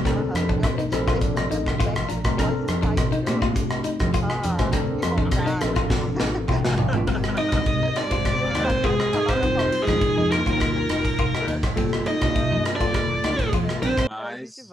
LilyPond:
<<
  \new Staff \with { instrumentName = "Lead electric guitar" } { \time 4/4 \key bes \major \tempo 4 = 102 r1 | r1 | r1 | \key aes \lydian r8 ees''4 d''8~ \tuplet 3/2 { d''4 c''8 } aes'8. c''16~ |
\tuplet 3/2 { c''4 aes'8~ } aes'8 bes'2 r8 | r8 ees''8~ \tuplet 3/2 { ees''8. r16 d''8~ } d''4 r8 c''8 | }
  \new Staff \with { instrumentName = "Clean electric guitar" } { \time 4/4 \key bes \major c'8 r16 d'8 ees'8 f'8 r16 ees'8 f'8 d'8 | c'8 r16 d'8 ees'8 f'8 r16 ees'8 f'8 d'8 | c'8 r16 d'8 ees'8 f'8 r16 ees'8 f'8 d'8 | \key aes \lydian c'8 r16 d'8 ees'8 f'8 r16 ees'8 f'8 ees'8 |
c'8 r16 d'8 ees'8 f'8 r16 ees'8 f'8 ees'8 | c'8 r16 d'8 ees'8 f'8 r16 ees'8 f'8 d'8 | }
  \new Staff \with { instrumentName = "Tine electric piano" } { \time 4/4 \key bes \major << { r4. c''8 d''8 ees''8 f''8 bes''8 | r1 | r2. g''8 f''8 | \key aes \lydian r1 |
r1 | r1 | } \\ { <c' d' a' bes'>4~ <c' d' a' bes'>16 r16 <c' d' a' bes'>4.~ <c' d' a' bes'>16 r8 <a c' d' bes'>16 | <c' d' a' bes'>4~ <c' d' a' bes'>16 r16 <a c' d' g'>4.~ <a c' d' g'>16 r8 <a c' d' c''>16 | <c' d' a' bes'>4~ <c' d' a' bes'>16 r16 <c' d' a' bes'>4.~ <c' d' a' bes'>16 r8 <a c' d' f'>16 | <aes c' g' bes'>8. <aes c' g' bes'>8. r16 <aes c' g' c''>4.~ <aes c' g' c''>16 r8 |
<g ees' f' bes'>8. <f ees' f' bes'>8. r16 <g ees' f' bes'>4.~ <g ees' f' bes'>16 r8 | <g bes f' a'>8. <g bes f' g'>8. r16 <g bes f' a'>4.~ <g bes f' a'>16 <g c' d' bes'>8 | } >> }
  \new Staff \with { instrumentName = "Hollow-body jazz guitar" } { \time 4/4 \key bes \major r1 | r1 | r1 | \key aes \lydian r8 ees'4 d'8~ \tuplet 3/2 { d'4 c'8 } aes8. c'16~ |
\tuplet 3/2 { c'4 aes8~ } aes8 bes2 r8 | r8 ees'8~ \tuplet 3/2 { ees'8. r16 d'8~ } d'4 r8 c'8 | }
  \new Staff \with { instrumentName = "Fretless electric bass" } { \clef bass \time 4/4 \key bes \major d,16 r16 f,8 r8 bes,,8. bes,,16 a,,8 a,,16 a,,16 bes,,16 r16 | bes,,16 r16 f,8 a,,16 r16 bes,8 r8. f,8 r16 f,16 bes,,16 | d,16 r16 f,8 r8 bes,,8. bes,,16 a,,8 a,,16 a,,16 bes,,16 a,,16 | \key aes \lydian aes,,8 r16 c,8 aes,8 g,,8. ees,16 r16 g,,16 r16 aes,16 r16 |
f,,8 r16 f,16 r16 f,8 ees,8. f,,16 r16 f,,16 r16 ees,16 r16 | g,,8 r16 c,8 g,8 f,,8. d,16 r16 f,16 r16 bes,,16 r16 | }
  \new DrumStaff \with { instrumentName = "Drums" } \drummode { \time 4/4 <hh bd ss>8 <hh ss>16 bd16 <hh bd ss>16 hh16 <hh ss>16 <hh bd ss>16 <hh bd>16 <hh ss>16 hh16 <bd ss>16 <hh bd>16 <hh ss>16 hh16 <hh bd ss>16 | <hh bd ss>8 <hh ss>16 <hh bd>16 <hh bd ss>16 hh16 <hh ss>16 <bd ss>16 <hh bd>16 ss16 hh16 <hh bd ss>16 <hh bd>16 ss16 hh16 <hh bd ss>16 | <hh bd ss>8 <hh ss>16 bd16 <hh bd ss>16 hh16 <hh ss>16 <hh bd ss>16 <bd sn>8 sn8 <bd toml>16 sn16 tomfh16 tomfh16 | <bd cymr>16 ss16 cymr16 <bd cymr ss>16 <bd cymr>8 <cymr ss>16 <bd cymr>16 <bd cymr ss>8 <cymr ss>16 <bd cymr>16 <bd cymr>16 ss16 cymr16 <bd cymr ss>16 |
<bd cymr>16 ss16 cymr16 <bd cymr ss>16 <bd cymr>8 <cymr ss>16 <bd cymr>16 <bd cymr ss>8 <cymr ss>16 <bd cymr>16 <bd cymr>16 ss16 cymr16 <bd cymr ss>16 | <bd cymr>16 ss16 cymr16 <bd cymr ss>16 <bd cymr>8 <cymr ss>16 <bd cymr>16 <bd cymr ss>8 <cymr ss>16 <bd cymr>16 <bd cymr>16 ss16 cymr16 <bd cymr ss>16 | }
>>